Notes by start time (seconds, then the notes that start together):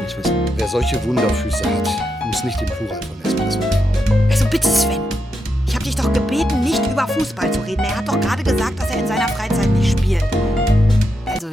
Already playing: A#1 C#5
0.24 C#2 F3 A#3 D#4 F4, hi-hat pedal, ride
0.47 ride
0.59 F2 G#5, ride
0.81 F5, muted upright bass stroke, kick
0.93 D#2 C#5, hi-hat pedal, ride
1.16 G#3 A#3 D4 F4 D#5, muted upright bass stroke, snare
1.28 D2 D5, ride
1.51 D#5, kick
1.63 F2 G#3 A#3 D4 G#4 F5, hi-hat pedal, ride
1.85 G#5, ride
1.97 D#2 F#5, ride
2.21 G#5
2.31 F#2 F#5, snare, hi-hat pedal, ride
2.47 F5
2.54 D#5, kick, ride
2.66 F2 C#5, ride
2.89 F4, muted upright bass stroke
3.01 D#2, hi-hat pedal, ride
3.24 F#3 A3 C4 D#4, snare, ride
3.37 G#1 F#5, ride
3.49 snare
3.60 E5, snare
3.71 F#1 D#5, hi-hat pedal, ride
3.94 C#5, snare, ride
4.06 G#1, ride
4.11 C5
4.31 C#5
4.40 A1, hi-hat pedal, ride
4.45 D#5
4.64 D#3 G#3 C#4 F4 E5
4.75 C#2 F5, ride
4.98 muted upright bass stroke
5.11 A#1, hi-hat pedal, ride
5.33 snare, ride
5.45 C2, ride
5.68 snare
5.80 C#2, hi-hat pedal, ride
6.03 G#3 A#3 C#4 E4, ride
6.15 F#2, ride
6.27 E2
6.39 C#2 G#5
6.50 E2 F#5, hi-hat pedal, ride
6.61 snare
6.71 G#3 A#3 C#4 E4 F5, muted upright bass stroke, snare
6.85 G#2 E5, ride
7.09 C#5
7.19 A#2, hi-hat pedal, ride
7.41 D#3 G#3 C#4 F4 D#5, muted upright bass stroke, ride
7.54 B2, ride
7.76 F#5, muted upright bass stroke, kick
7.87 G#2 D5, hi-hat pedal, ride
7.92 D#5
8.11 D#3 G#3 C#4 F4
8.23 F#2, ride
8.45 D#3 G#3 C#4 F#4, kick, ride
8.58 F2, hi-hat pedal, ride
8.80 D#5, kick, ride
8.92 D#2 D#3 G#3 C#4 F4, ride
9.15 F#5, snare
9.28 A#1 D#5, hi-hat pedal, ride
9.50 C3 F3 A#3 F4, ride
9.62 G#1, ride
9.85 kick
9.97 F#1, hi-hat pedal, ride
10.20 D#5, ride
10.32 F1 D#3 G#3 C#4 F4, ride
10.57 F5
10.67 G#1 D#5, hi-hat pedal, ride
10.89 snare
11.01 A#1, ride
11.27 F#5
11.35 C2